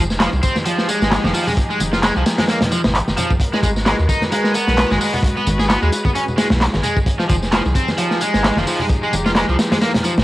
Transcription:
Already playing: F1 F3 D#4 G4 G#4
0.10 snare, tambourine
0.20 F3, snare, clap, closed hi-hat, tambourine
0.32 C2, tambourine, high bongo
0.43 C4, kick, closed hi-hat, tambourine
0.56 snare, tambourine, high conga
0.65 F3, closed hi-hat, tambourine
0.78 snare, tambourine, high bongo
0.89 G#3, closed hi-hat, tambourine
1.01 G#1, snare, tambourine
1.11 snare, clap, closed hi-hat, tambourine, high bongo
1.24 F1 F3, snare, tambourine, high conga
1.34 F3, open hi-hat, tambourine
1.47 G#3, tambourine, low conga
1.57 kick, closed hi-hat, tambourine, high bongo
1.70 G#3, tambourine
1.80 F1, closed hi-hat, tambourine, high conga
1.93 F4, snare, tambourine, high bongo
2.03 G#3, snare, clap, closed hi-hat, tambourine
2.16 C2 F3, tambourine
2.26 snare, closed hi-hat, tambourine
2.38 G#3, snare, closed hi-hat, tambourine, high bongo, high conga
2.48 A#3, snare, closed hi-hat, tambourine
2.61 snare, closed hi-hat, tambourine, low conga
2.72 F3, closed hi-hat, tambourine, high bongo
2.84 G#1, snare, tambourine, low conga
2.95 clap, closed hi-hat, tambourine
3.08 F1, snare, tambourine, high conga
3.17 F3, closed hi-hat, tambourine, high bongo, low conga
3.31 kick, tambourine
3.40 G#3 F#4 A#4 B4, kick, closed hi-hat, tambourine
3.53 G#3, snare, tambourine, high bongo
3.63 G#1 G#3, kick, closed hi-hat, tambourine, high conga
3.76 snare, tambourine
3.86 G#3, snare, clap, closed hi-hat, tambourine
3.99 D#2, tambourine, high bongo
4.09 D#4, kick, closed hi-hat, tambourine
4.22 snare, tambourine, high conga
4.32 G#3, closed hi-hat, tambourine, high bongo
4.44 snare, tambourine
4.54 B3, closed hi-hat, tambourine
4.68 B1, snare, tambourine
4.77 snare, clap, closed hi-hat, tambourine, high bongo
4.91 G#1 G#3, snare, tambourine, high conga
5.01 G#3, open hi-hat, tambourine
5.13 B3, tambourine, high bongo, low conga
5.23 G#4, kick, closed hi-hat, tambourine
5.37 B3, tambourine
5.46 G#1, closed hi-hat, tambourine, high conga
5.59 G#4, snare, tambourine, high bongo
5.69 B3, snare, clap, closed hi-hat, tambourine
5.82 D#2 G#3, tambourine
5.92 closed hi-hat, tambourine, high bongo
6.05 B3, kick, tambourine, high conga
6.15 C#4, closed hi-hat, tambourine
6.28 tambourine, low conga
6.38 G#3, snare, closed hi-hat, tambourine, high bongo
6.50 B1, snare, tambourine, low conga
6.61 snare, clap, closed hi-hat, tambourine
6.73 G#1, snare, tambourine, high bongo, high conga
6.83 G#3, closed hi-hat, tambourine, low conga
6.97 kick, tambourine
7.06 F3 D#4 G4, kick, closed hi-hat, tambourine
7.19 F3, snare, tambourine
7.29 F1 F3, kick, closed hi-hat, tambourine, high bongo, high conga
7.42 snare, tambourine
7.52 F3, snare, clap, closed hi-hat, tambourine
7.65 C2, tambourine, high bongo
7.75 C4, kick, closed hi-hat, tambourine
7.88 snare, tambourine, high conga
7.98 F3, closed hi-hat, tambourine
8.11 snare, tambourine, high bongo
8.21 G#3, closed hi-hat, tambourine
8.34 G#1, snare, tambourine
8.44 snare, clap, closed hi-hat, tambourine, high bongo
8.56 F1 F3, snare, tambourine, high conga
8.67 F3, open hi-hat, tambourine
8.79 G#3, tambourine, low conga
8.89 kick, closed hi-hat, tambourine, high bongo
9.03 G#3, tambourine
9.13 F1, closed hi-hat, tambourine, high conga
9.26 F4, snare, tambourine, high bongo
9.35 G#3, snare, clap, closed hi-hat, tambourine
9.49 C2 F3, tambourine
9.59 snare, closed hi-hat, tambourine
9.72 G#3, snare, closed hi-hat, tambourine, high bongo, high conga
9.81 A#3, snare, closed hi-hat, tambourine
9.94 snare, closed hi-hat, tambourine, low conga
10.04 F3, closed hi-hat, tambourine, high bongo
10.17 G#1, snare, tambourine, low conga

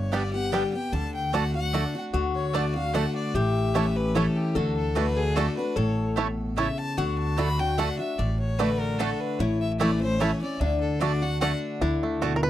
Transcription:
Already playing: G1 G2 C#5
0.12 D3 G3 B3 D4 G4 D5 G5
0.33 B3 G4 F#5
0.52 D3 G3 B3 D4 G4 D5 G5
0.73 B3 G4 G5
0.92 D2 D3 A5
1.15 G5
1.33 D3 A3 D4 F#4 D5 F#5 A5
1.54 D4 F#4 F#5
1.73 D3 A3 D4 F#4 D5 A5
1.95 D4 F#4
2.13 D2 D3 F#4
2.35 C#5
2.53 D3 A3 D4 F#4 D5 A5
2.75 D4 F#4 F5
2.93 D3 A3 D4 F#4 D5 F#5 A5
3.16 D5
3.34 A1 A2 G4 E5
3.74 E3 A3 C#4 E4 C#5 A5
3.96 B4
4.15 E3 A3 C#4 E4 A4 C#5 A5
4.36 G4
4.55 D2 D3 F#4 A4
4.76 A4
4.95 D3 A3 D4 F#4 B4 D5 A5
5.17 G#4
5.35 D3 A3 D4 F#4 A4 D5 A5
5.57 D4 F#4 B4
5.76 A1 A2 A4 C#5
6.16 B2 A3 C#4 E4 C#5 A5
6.57 C#3 A3 C#4 E4 C#5 E5 A5
6.78 A5
6.97 D2 D3 F#4 F#5
7.19 A5
7.37 D3 A3 D4 F#4 D5 A5 B5
7.59 D4 F#4 G5
7.78 D3 A3 D4 F#4 D5 F#5 A5
7.99 D4 F#4 E5
8.19 A1 A2 D5
8.40 C#5
8.59 D3 A3 D4 F#4 B4 D5 A5
8.80 A#4
8.99 D3 A3 D4 F#4 A4 D5 A5
9.20 B4
9.39 A1 A2 E4 C#5
9.61 E5
9.80 E3 A3 C#4 E4 C#5 D5 A5
10.01 C#4 E4 C5
10.20 E3 A3 C#4 E4 C#5 A5
10.41 C#4 E4 D5
10.60 D2 D3 D4 E5
10.81 A4
11.00 D3 A3 D4 F#4 D5 A5
11.22 D4 F#4 F#5
11.41 D3 A3 D4 F#4 D5 F#5 A5
11.81 D2 D3 D4 E4
12.03 A3
12.22 B2 A3 F#4 D5 A5
12.36 A#4
12.43 B4

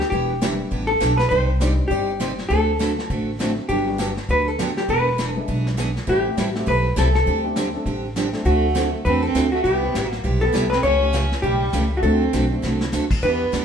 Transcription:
0.01 snare
0.10 E1 E3 B3 D4 G4, brush sweep, kick
0.41 E3 G3 B3 D4 E4 G4, snare, hi-hat pedal
0.71 A1 E3 B3 D4 G4, brush sweep, kick
0.87 A4
1.00 B1 E3 B3 D4 G4, snare, hi-hat pedal
1.17 B4, snare
1.29 C2 C3 G3 C4 D#4 G4 C5 D5, brush sweep, kick
1.60 C3 G3 C4 D4 D#4 G4 D5, snare, hi-hat pedal
1.88 G1 C3 G3 C4 D#4 G4 D5, brush sweep, kick
2.20 C3 G3 C4 D#4 G4 D5, snare, hi-hat pedal
2.38 snare
2.49 D2 D3 A3 C4 F#4 A4, brush sweep, kick
2.79 D3 A3 C4 F#4 A4, snare, hi-hat pedal
2.99 snare
3.10 A1 D3 A3 C4 F#4 A4, brush sweep, kick
3.39 D3 A3 C4 D4 F#4 A4, snare, hi-hat pedal
3.69 G1 D3 F#3 B3 D4 G4, brush sweep, kick
3.87 G3 B3 D4 F#4
3.98 D3 F#3 B3 D4 G4, snare, hi-hat pedal
4.17 snare
4.29 D2 D3 F#3 B3 D4 G4 B4, brush sweep, kick
4.48 A4
4.59 D3 F#3 B3 D4 G4, snare, hi-hat pedal
4.77 G4, snare
4.88 E1 E3 B3 D4 G#4 B4, brush sweep, kick
5.18 E3 B3 D4 G#4, snare, hi-hat pedal
5.32 G#3 B3 A4
5.37 D4 E4
5.48 B1 E3 B3 D4 G#4, brush sweep, kick
5.67 snare
5.77 E3 B3 D4 G#4, snare, hi-hat pedal
5.96 snare
6.07 A1 E3 G3 C4 E4 G4 A4, brush sweep, kick
6.26 A3 C4 E4 G4
6.37 A1 E3 G3 C4 E4 A4, snare, hi-hat pedal
6.52 A3 C4 E4 F#4 G4, snare
6.66 B1 E3 G3 C4 E4 A4 B4, brush sweep, kick
6.96 C2 E3 G3 C4 E4 A4, snare, hi-hat pedal
7.15 A4, snare
7.26 D2 D3 G3 C4 D4 G4, brush sweep, kick
7.44 A3 C4 D4 G4
7.56 D3 G3 C4 D4 G4, snare, hi-hat pedal
7.74 A3 C4 D4 A4
7.86 A1 D3 G3 C4 D4 G4, brush sweep, kick
8.16 D3 G3 C4 D4 G4, snare, hi-hat pedal
8.33 A3 C4 D4 A4, snare
8.45 D2 D3 A3 C4 F#4 A4, brush sweep, kick
8.74 D3 A3 C4 D4 F#4 A4, snare, hi-hat pedal
9.05 E2 D3 A3 C4 F#4 A4 B4, brush sweep, kick
9.22 C4 A4
9.35 D2 D3 A3 C4 F#4 A4, snare, hi-hat pedal
9.52 A3 F#4
9.64 C2 C3 G3 B3 E4 G4, brush sweep, kick
9.81 B3 C4 E4 G4
9.94 A1 C3 G3 B3 E4 G4, snare, hi-hat pedal
10.04 A#3 F#4
10.12 snare
10.24 B1 C3 G3 B3 E4 G4, brush sweep, kick
10.41 B3 A4
10.53 C2 C3 G3 B3 E4 G4, snare, hi-hat pedal
10.70 C4 B4, snare
10.83 C#2 C#3 E3 A3 C#4 G4 C#5, brush sweep, kick
11.02 A3 C#4 E4 G4
11.13 C#3 E3 A3 C#4 G4, snare, hi-hat pedal
11.32 snare
11.42 B1 C#3 E3 G3 A3 C#4 G4, brush sweep, kick
11.73 C#2 C#3 E3 A3 C#4 G4, snare, hi-hat pedal
11.96 A3 F#4
12.02 D2 D3 A3 C4 D4 F#4 A4, brush sweep, kick
12.33 B1 D3 A3 C4 F#4 A4, snare, hi-hat pedal
12.50 A3 C4 D4 F#4
12.62 C2 D3 A3 C4 F#4 A4, snare
12.81 snare
12.92 D2 D3 A3 C4 F#4 A4, snare, hi-hat pedal
13.11 kick, crash
13.22 E2 E3 B3 D4 E4 G4 B4, brush sweep, kick
13.52 D2 E3 B3 D4 G4, snare, hi-hat pedal

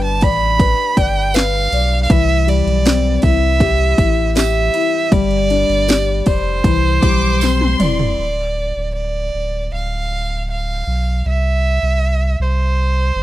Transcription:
Already playing: G1 G3 D4 B4
0.04 A5
0.21 A1 D5 B5, kick, ride
0.59 B4, kick, ride
0.97 G1 D5 G5, kick, ride
1.34 B4 F5, snare, ride, tambourine
1.72 B1 D5, ride
2.03 F5
2.10 C2 E3 E5, kick, ride
2.47 G3 D5, ride
2.66 B1, ride
2.85 C4, snare, ride, tambourine
3.22 C2 E4 E5, kick, ride
3.60 G4, kick, ride
3.98 A1 E4, kick, ride
4.35 G4 E5, snare, ride, tambourine
4.74 E4, ride
5.12 G1 G3 D5, kick, ride
5.31 ride
5.50 D4, ride
5.69 G1, ride
5.88 G4, snare, ride, tambourine
6.26 F1 C5 D5, kick, ride
6.64 C2 E3, kick, ride
7.03 B1 G3 D6, kick, ride
7.41 C4 C6, snare, ride, tambourine
7.61 high tom
7.80 E1 E4 D5, mid tom, ride
7.99 floor tom
8.18 D1
8.76 D1
8.96 D5
9.34 D1
9.72 D1 F5
10.51 F5
10.87 B1
11.26 C2 E5
11.83 C2
12.39 C2 C5
13.15 G1

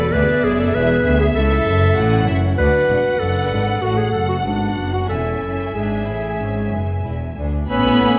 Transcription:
Already playing: E1 E2 A3 F#4 B4 D5
0.00 A4
0.13 D2 B3 G#4 B4 D5 E5
0.44 F#1 F#2 G#4
0.60 A4
0.74 E1 E2 B3 B4 E5
1.05 D2
1.20 G#4
1.35 C#2 E4 A4 E5
1.66 F#1 F#2
1.96 A1 A2 C#4 E4 F#5
2.27 F#1 F#2 E5
2.58 D2 D4 F#4 B4 D5 F#5
2.89 E1 E2 F#5
3.19 F#1 F#2 D4 A4 B4
3.50 G#1 G#2
3.82 A1 A2 A3 F#4 A4 F#5
3.97 G#4
4.12 F#1 F#2 A4
4.29 F#4
4.44 G#1 G#2 B3 D4 F#4
4.76 F#1 F#2
4.93 F#4
5.09 E1 E2 C#4 E4 A4 E5 G#5
5.42 F#1 F#2
5.75 G#1 G#2 D4 G#4
6.07 A1 A2 E4
6.40 G#1 G#2 C#4
6.72 F#1 F#2 B3
7.04 E1 E2 E4
7.37 D2 D4
7.69 A1 A3 B3 C#4 E4 B4 G#5 B5 E6
7.85 A1 A3
8.01 A1 E3

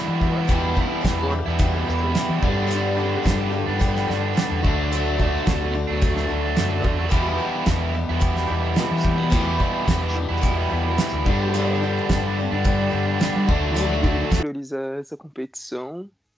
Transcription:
Already playing: E2 B2 E3 G3 E4 G4
0.08 E3 G3 B3 E4
0.21 E3 G3 E4 G4, kick
0.36 G3 B3 E4
0.47 E2 B2 E3 G3 E4 G4, kick, closed hi-hat
0.52 B3 E4
0.74 E3 G3 E4 G4, kick
0.78 G3 B3 E4
1.01 E2 E3 G3 E4 G4, kick
1.05 B3 E4, snare, closed hi-hat
1.17 G3 B3 E4
1.31 E3 G3 E4 G4, muted overdriven electric guitar stroke
1.46 E2 G3 B3 E4
1.59 E2 B2 E3 G3 E4 G4, kick, closed hi-hat
1.73 G3 B3 E4
1.86 E2 E3 G3 B3 E4 G4
1.91 E4
2.01 B3 E4
2.05 G3
2.15 E3 G3 B3 E4 G4, snare, closed hi-hat
2.29 E3 B3 E4
2.34 G3
2.41 G2 D3 G3 B3 D4 G4, kick
2.45 B3 D4
2.57 G3 B3 D4
2.67 G2 D3 G3 B3 D4 G4, closed hi-hat
2.71 D3 G3 B3 D4
2.96 D3 G3 B3 D4 G4
3.00 B3 D4
3.22 G2 D3 G3 B3 D4 G4, kick
3.26 G3 B3 D4, snare, closed hi-hat
3.38 G3 B3 D4
3.51 G3 B3 D4 G4, muted overdriven electric guitar stroke
3.66 G2 G3 B3 D4
3.79 G2 D3 G3 B3 D4 G4, kick, closed hi-hat
3.94 G3 B3 D4, snare
4.06 G2 D3 G3 B3 D4 G4, snare
4.20 G3 B3 D4
4.33 G2 D3 G3 B3 D4 G4
4.37 D4, snare, closed hi-hat
4.48 E2 G3 B3 D4
4.62 D2 D3 F#3 A3 D4 F#4, kick
4.75 A3 D4
4.79 F#3
4.88 D3 F#3 A3
4.92 D4 F#4, closed hi-hat
5.17 D3 F#3 A3 D4 F#4, kick
5.45 D2 D3 F#3 A3 D4 F#4, kick, snare, closed hi-hat
5.60 F#3 A3 D4
5.74 A3 D4 F#4, muted overdriven electric guitar stroke
5.87 D2 F#3 A3 D4
6.01 D3 A3 D4 F#4, kick, closed hi-hat
6.15 F#3 A3 D4, snare
6.27 D2 D3 F#3 A3 D4 F#4
6.32 D4
6.42 F#3 A3 D4
6.55 D3 F#3 A3 D4 F#4, snare, closed hi-hat
6.59 F#2 D4
6.69 F#3 A3 D4
6.82 E2 A3 D4 F#4, kick
6.97 F#3 A3 D4
7.09 E2 B2 E3 G3 B3 G4, kick, closed hi-hat
7.13 B3 E4
7.38 E3 G3 B3 G4
7.42 E4
7.65 E2 E3 G3 B3 G4, kick, snare, closed hi-hat
7.70 E4
7.80 G3 B3 E4
7.93 E3 G3 B3 G4, muted overdriven electric guitar stroke
8.09 E2 G3 B3 E4
8.19 E2 B2 E3 G3 B3 G4, kick, closed hi-hat
8.35 G3 B3 E4, snare
8.46 E2 E3 G3 B3 G4
8.51 B3 E4
8.62 G3 B3 E4
8.74 E3 G3 B3 G4, snare, closed hi-hat
8.79 B3 E4
8.90 E3 G3 B3 E4
9.03 E3 G3 B3 G4, kick
9.17 B3 E4
9.21 G3
9.30 E2 B2 E3 G3 B3 G4, kick, closed hi-hat
9.34 E4
9.58 E3 G3 B3 G4, kick
9.62 E4
9.86 E2 E3 G3 B3 E4 G4, kick, snare, closed hi-hat
10.01 G3 B3 E4
10.14 E3 G3 B3 G4, muted overdriven electric guitar stroke
10.29 E2 G3 B3 E4
10.40 E2 B2 E3 G3 B3 G4, kick, closed hi-hat
10.56 G3 B3 E4
10.69 E2 E3 G3 B3 G4
10.74 E4
10.84 B3 E4
10.88 G3
10.97 E3 G3 B3 G4, snare, closed hi-hat
11.01 B3 E4
11.12 D2 G3 B3 E4
11.25 G2 D3 G3 B3 D4 G4, kick
11.39 G3 B3 D4
11.53 G2 D3 G3 B3 D4 G4, closed hi-hat
11.81 D3 G3 B3 D4 G4
12.09 G2 D3 G3 B3 D4 G4, kick, snare, closed hi-hat
12.23 G3 B3 D4
12.38 G3 B3 D4 G4, muted overdriven electric guitar stroke
12.51 G2 G3 B3 D4
12.64 G2 D3 G3 B3 D4 G4, kick, closed hi-hat
12.78 G3 B3 D4
12.90 G2 D3 G3 B3 D4 G4
12.94 G3 B3 D4
13.06 B3 D4
13.11 G3
13.19 G2 D3 G3 B3 D4 G4, snare, closed hi-hat
13.23 D4
13.34 G3 B3 D4
13.46 D2 D3 F#3 A3 D4 F#4, kick
13.51 A3 D4
13.61 F#3 A3 D4
13.74 D3 F#3 A3 D4 F#4, closed hi-hat
14.02 D3 F#3 A3 D4 F#4, kick
14.30 D2 D3 F#3 A3 D4 F#4, kick, snare, closed hi-hat

